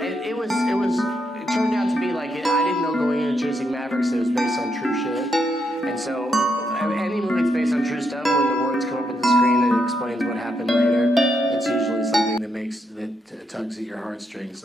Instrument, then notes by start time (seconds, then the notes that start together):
handbells
Already playing: A4 F#5
0.02 C#4
0.50 B3 A5
0.98 A3
1.48 B3 A5
1.96 C#4
2.45 D4 B4 B5
2.94 B3
3.42 C#4
3.91 B3
4.38 C#4 A5
4.85 D4
5.33 E4 B4 G#5
5.83 C#4
6.33 A3 C#6
6.81 G#3
7.30 B3
7.78 C#4
8.25 D4 B4 B5
8.74 C#4
9.23 B3 B5
9.71 A3
10.21 C#4
10.69 B3 D5
11.17 C#4 C#5 E5
11.66 D4
12.14 E4 G#5